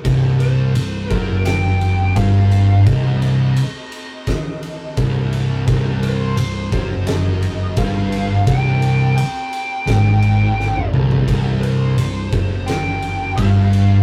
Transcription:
0.05 C1 C2, kick, ride
0.40 C5, ride
0.74 C1 C2, ride
1.10 F#1 F#2 A#4, kick, ride
1.45 G5, snare, ride
1.81 ride
2.16 G1 G2 F5, kick, ride
2.51 ride
2.85 C1 C2 D#5, kick, ride
3.22 ride
3.57 ride
3.92 ride
4.27 kick, snare, ride
4.63 ride
4.97 C1 C2, kick, ride
5.33 ride
5.67 C1 C2, kick, ride
6.03 C5, ride
6.37 C1 C2, ride
6.72 F#1 F#2, kick, ride
7.07 D#5, snare, ride
7.42 ride
7.77 G1 G2 F5, kick, ride
8.12 ride
8.46 C1 C2 G5, kick, ride
8.82 ride
9.16 G5, ride
9.53 ride
9.86 G#1 G#2, kick, snare, ride
10.22 ride
10.60 snare
10.76 high tom
10.92 C1 C2, mid tom
11.11 floor tom
11.27 C1 C2, kick, ride
11.61 C5, ride
11.97 C1 C2, ride
12.32 F#1 F#2, kick, ride
12.66 G5, snare, ride
13.02 ride
13.37 G1 G2 F5, kick, ride
13.73 ride

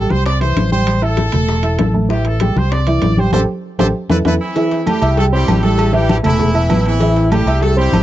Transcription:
Already playing: G3 G4 G5
0.10 C2 C5, high bongo, high conga
0.25 C4 C5 D5 C6, high bongo, high timbale
0.40 E3 E4 C5 E5, high bongo, high conga, high timbale
0.57 A1, high bongo, low bongo, high conga, high timbale
0.72 G3 G4 C5 G5, high conga
0.87 high bongo, high conga, high timbale
1.02 E4 A4 E5 E6, high bongo, high conga
1.17 high bongo, high conga, high timbale
1.32 E1 A3 A4 A5, high bongo, high conga, low conga, high timbale
1.49 high bongo, high conga
1.63 E4 E5 E6, high bongo, high conga, high timbale
1.79 A1, high bongo, low bongo, high conga, high timbale, low timbale
1.94 A3 A4 A5, high conga
2.09 E3 E4 G4 E5, high bongo, high conga
2.25 A4, high bongo, high conga, high timbale
2.40 G3 G4 G5, high bongo, high conga, high timbale
2.56 C2 C5, high bongo, high conga
2.72 C4 C5 D5 C6, high bongo, high conga, high timbale
2.87 E3 E4 E5, high bongo, high conga, high timbale
3.02 A1, high bongo, low bongo, high conga, high timbale, low timbale
3.17 G3 G4 C5 G5, high conga
3.32 A1 G4 A4 C5, low bongo, high conga, high timbale
3.78 A1 G4 A4 C5, low bongo, high conga, high timbale
4.09 E2 E4 A4 B4, low bongo, high conga, high timbale
4.25 E2 E4 A4 B4, low bongo, high conga, high timbale
4.40 E3 C4 E4
4.56 E3 E4 E5, cowbell, high conga, low agogo
4.71 cowbell, high conga
4.86 G3 A3 E4 G4 A4 A5, cowbell, high conga, low agogo
5.02 C2 E4 E5 E6, cowbell, low agogo
5.17 G3 A3 E4 G4 A4 G5, cowbell, high conga
5.32 G3 C4 E4 G4 C5 C6, high conga
5.48 A1, cowbell, high conga, low timbale, low agogo
5.63 G3 A3 E4 G4 A4 G5, cowbell
5.78 cowbell, high conga, low agogo
5.93 E3 G3 E4 G4 E5, high conga
6.09 G3 E4 G4, cowbell, high conga, low agogo
6.23 E1 E3 A3 B3 E4 A4 A5, cowbell, high conga, low conga, low agogo
6.40 cowbell, high conga, low conga
6.54 E4 E5 E6, high conga, low agogo
6.69 A1 B3 B4 B5, cowbell, high conga, low timbale, low agogo
6.85 E3 C4 E4, cowbell, high conga
7.00 E3 E4 E5, cowbell, high conga, low agogo
7.16 cowbell, high conga
7.32 G3 A3 E4 G4 A4 A5, cowbell, high conga, low agogo
7.46 C2 E4 E5 E6, cowbell, low agogo
7.61 G3 A3 E4 G4 A4 G5, cowbell, high conga
7.76 G3 C4 E4 G4 C5 C6, high conga
7.92 A1, cowbell, high conga, low timbale, low agogo

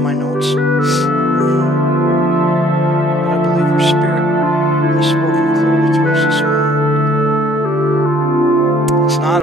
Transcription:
Already playing: D3 B3 B4
0.35 G4
0.57 B4
0.64 F3
0.79 A4
0.99 E5
1.40 G4
1.56 A3
1.61 F4
2.16 A4
3.58 D4
4.43 F4
4.83 E4
6.05 B4
6.38 B4
6.45 A4
7.53 F4
7.66 G4
8.06 C4 F4

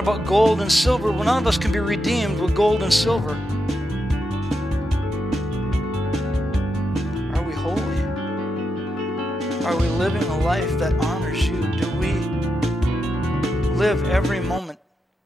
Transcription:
Already playing: D2 D3 A3 C4 E4 F#4 A4
0.04 F3 D4, closed hi-hat
0.24 D2 A3 C4, closed hi-hat
0.45 F2 E4, snare, closed hi-hat
0.56 D4
0.65 D2 F3 E4, closed hi-hat
0.85 D2 C4 E4, kick, closed hi-hat
0.96 F4
1.06 D2 D4 G4, closed hi-hat
1.18 A4
1.25 F2 C4, snare, closed hi-hat
1.38 E4
1.46 D3 D4, kick, closed hi-hat
1.58 C4
1.66 D2 F3 E4, kick, closed hi-hat
1.78 A4
1.87 D2 C4 E4, closed hi-hat
2.06 F2 A3, snare, closed hi-hat
2.11 E4
2.28 D2 F3 C4, closed hi-hat
2.38 E4
2.48 D2 D4 A4, kick, closed hi-hat
2.59 E4 F4
2.68 D2 C4 A4, closed hi-hat
2.79 D4
2.87 A1 C4, high tom
2.93 C4
3.00 A#3
3.07 G1 G2 B3, mid tom
3.18 floor tom
3.28 G3 D4, closed hi-hat, crash
3.49 G1 A3 B3, closed hi-hat
3.68 D2 E4 F#4, snare, closed hi-hat
3.81 D4
3.89 B1 G3 E4, closed hi-hat
4.10 C#2 D4 F#4, kick, closed hi-hat
4.21 F#4
4.30 G1 D4 A4, closed hi-hat
4.41 snare
4.50 D2 B3 C#4, snare, closed hi-hat
4.61 E4
4.71 G2 D4, kick, closed hi-hat
4.81 C#4
4.91 G1 G3 D4, kick, closed hi-hat
5.02 A4
5.11 G1 B3 F#4, closed hi-hat
5.32 D2 B3 F#4, snare, closed hi-hat
5.52 B1 G3 D4, closed hi-hat
5.62 F#4
5.72 C#2 F#4 A4, kick, closed hi-hat
5.83 F#4
5.94 G1 C#4 A4, closed hi-hat
6.04 D4
6.13 D2 B3 C#4, snare, closed hi-hat
6.24 B3
6.33 G2 C#4, kick, closed hi-hat
6.53 G1 G3 D4, kick, closed hi-hat
6.74 G1 A3 B3, closed hi-hat
6.93 D2 E4 F#4, snare, closed hi-hat
7.05 D4
7.14 B1 G3 E4, closed hi-hat
7.35 C#2 D4 F#4, kick, closed hi-hat
7.45 F#4
7.56 G1 D4 A4, closed hi-hat
7.67 snare
7.76 D2 B3 C#4, snare, closed hi-hat
7.87 E4
7.96 G2 D4, kick, closed hi-hat
8.07 C#4
8.16 G3 D4
8.27 A4
8.37 B3 F#4
8.56 B3 F#4
8.77 G3 D4
8.87 F#4
8.97 F#4 A4
9.08 F#4
9.17 C#4 A4
9.29 D4
9.39 B3 C#4, snare
9.49 B3, snare
9.59 G2 C#4, snare
9.70 snare
9.79 A#1 A#2, kick, crash
9.89 D4, snare
9.98 G2 F4 G4, closed hi-hat
10.07 F2 D4 A4
10.19 D4 A4, snare, closed hi-hat
10.28 D2 F4
10.40 F3 F4 A4, kick, closed hi-hat
10.49 A#1 G4
10.59 A4, closed hi-hat
10.69 D2 D4
10.81 F4, closed hi-hat
10.90 D4, kick
10.99 A#1 A#2 E4 A#4, snare, closed hi-hat
11.20 A#1 D4, closed hi-hat
11.31 F4
11.41 A#1 A#2, kick, closed hi-hat
11.52 D4, snare
11.61 G2 E4 G4, closed hi-hat
11.72 F2 A4
11.82 D4, snare, closed hi-hat
11.92 D2 C4
12.02 F3 D4 F4, kick, closed hi-hat
12.11 A#1 F4, kick
12.22 closed hi-hat
12.32 D2 C4
12.42 A2 D4, closed hi-hat
12.62 A#1 A#2 F4, snare, closed hi-hat
12.81 B1 B2 G3 F#4, kick, closed hi-hat
12.85 B3 F#4 B4
12.93 E4
13.03 B1 C#5, closed hi-hat
13.13 D4
13.22 E2 B3 F#4, closed hi-hat
13.33 D2 D4
13.43 G3 F#4 A4, snare, closed hi-hat
13.52 C#2 F#4
13.63 A4, kick, closed hi-hat
13.73 B1 G4
13.83 A4, closed hi-hat
13.92 C#2 D4
14.03 B2 F#4 D5, closed hi-hat
14.12 D4, kick
14.22 B1 B3 E4, snare, closed hi-hat
14.42 B1 B2 D4, closed hi-hat
14.53 F#4

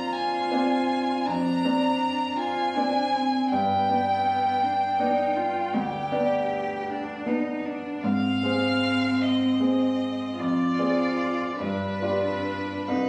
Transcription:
Already playing: F2 C4 D4 F4 D5 A#5
0.13 G#5
0.51 C4 D4 D5
1.25 F2 D4 A#5
1.65 C4 D4 D5
2.37 F4 G#5
2.74 C4 D4 D5
3.14 C4
3.51 G2 B3 G5
3.89 B3 D4 D5
4.63 D4
4.99 B3 D4 D#4 D5
5.37 F4
5.74 D2 G4
6.11 B3 D4 D5
6.90 D4
7.26 B3 D4 D#4 D5
7.65 D4
8.04 G#2 C4 F5
8.43 C4 G#4 C5
9.21 D#5
9.60 C4 G#4 C5
10.38 F2 F4 D5
10.79 C4 G#4 D5
11.60 G2 D4 B4
12.02 F4 G4 D5
12.88 C2 D#4 B4

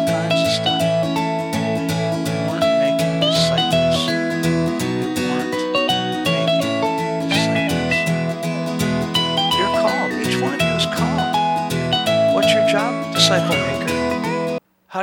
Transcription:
Already playing: E5
0.07 A2 E3 A3 C#4 E4
0.30 A3 C#4 E4 E5
0.44 A2 E3 A3 C#4 E4
0.66 A3 C#4 E4 F#5
0.79 A2 E3 A3 C#4 E4 E5
1.02 A3 C#4 E4 C#5
1.16 E3 A3 C#4 E4 A4
1.39 A3 C#4 E4
1.53 A2 E3 A3 C#4 E4
1.75 A3 C#4 E4
1.89 A2 E3 A3 C#4 E4
2.12 A3 C#4 E4
2.25 A2 E3 A3 C#4 E4
2.48 A3 C#4 E4
2.61 E3 A3 C#4 E4 E5
2.85 A3 C#4 E4
2.99 A2 E3 A3 C#4 E4
3.21 A3 C#4 E4 E5
3.35 E2 B2 E3 G#3 B3 E4
3.58 E3 G#3 B3 E4 F#5
3.71 E2 B2 E3 G#3 B3 E4 E5
3.94 E3 G#3 B3 E4 C#5
4.08 E3 G#3 B3 E4
4.30 E3 G#3 B3 E4
4.43 E2 B2 E3 G#3 B3 E4
4.66 E3 G#3 B3 E4
4.79 B2 F#3 B3 D#4 F#4
5.02 B3 D#4 F#4
5.16 B2 F#3 B3 D#4 F#4
5.39 B3 D#4 F#4
5.52 F#3 B3 D#4 F#4 B4
5.75 B3 D#4 F#4 C#5
5.89 B2 F#3 B3 D#4 F#4 F#5
6.12 B3 D#4 F#4
6.25 A2 E3 A3 C#4 E4 C#5
6.47 A3 C#4 E4 E5
6.60 A2 E3 A3 C#4 E4 C#5
6.83 C#4 E4 A4
6.98 E3 A3 C#4 E4
7.20 A3 C#4 E4
7.31 A2 E3 A3 E5 A5
7.35 C#4 E4
7.55 A3 C#4 E4 E5 G#5
7.67 E2 B2 E3 G#3 B3 E4 D5 F#5
7.91 E3 G#3 B3 E4 E5
8.06 E2 B2 E3 G#3 B3 E4
8.29 E3 G#3 B3 E4
8.43 E3 G#3 B3 E4
8.66 E3 G#3 B3 E4
8.79 E2 B2 E3 G#3 B3 E4
9.01 E3 G#3 B3 E4
9.14 E2 B2 E3 G#3 B3 E4 B5
9.37 E3 G#3 B3 E4 G5
9.51 E2 B2 E3 G#3 B3 E4 B5
9.74 E3 G#3 B3 E4 E5
9.87 F#3 B3 D#4 F#4 B4
10.10 B3 D#4 F#4 A4
10.23 B2 F#3 B3 D#4 F#4
10.47 B3 D#4 F#4
10.59 E2 B2 E3 G#3 B3 E4 E5
10.83 E3 G#3 B3 E4
10.96 E2 B2 E3 G#3 B3 E4
11.18 E3 G#3 B3 E4 F#5
11.33 E3 G#3 B3 E4 G#5
11.56 E3 G#3 B3 E4
11.70 E2 B2 E3 G#3 B3 E4
11.92 E3 G#3 B3 E4 F#5
12.06 A2 E3 A3 C#4 E4 E5
12.28 A3 C#4 E4
12.43 A2 E3 A3 C#4 E4 E5
12.65 A3 C#4 E4
12.78 E3 A3 C#4 E4 C#5
13.02 A3 C#4 E4
13.15 A2 E3 A3 C#4 E4 E5
13.37 A3 C#4 E4
13.51 E2 B2 E3 G#3 B3 E4 C#5
13.74 E3 G#3 B3 E4
13.87 E2 B2 E3 G#3 B3 E4 B4
14.10 E3 G#3 B3 E4 B4
14.24 E3 G#3 B3 E4 B4
14.47 E3 G#3 B3 E4

